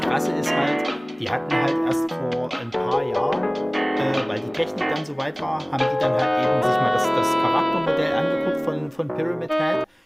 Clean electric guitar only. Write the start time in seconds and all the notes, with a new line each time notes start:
0.46 D#3 G#3 C#4 F4
0.61 E3 A3 D4 F#4
1.51 E3 A3 D4 F#4
3.74 D#3 A3 C4 F#4
4.81 D#3 A3 C4 F#4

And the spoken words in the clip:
Krasse ist halt, die hatten halt erst vor ein paar Jahren, äh, weil die Technik dann so weit war, haben die dann halt eben sich mal das, das Charaktermodell angeguckt von, von Pyramid Head.